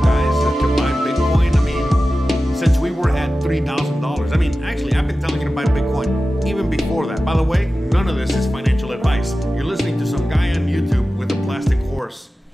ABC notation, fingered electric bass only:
X:1
M:4/4
L:1/16
Q:1/4=80
K:Dm
V:1 name="Fingered electric bass" clef=bass
D,,3 C,,2 z D,,2 A,,,2 C,,4 z2 | D,,4 D,2 D,,2 A,,,2 D,,4 C,,2 | C,,3 A,,,2 z C,,2 B,,,2 C,,4 z2 | B,,,4 B,,2 B,,,2 F,,2 G,,4 F,,,2 |]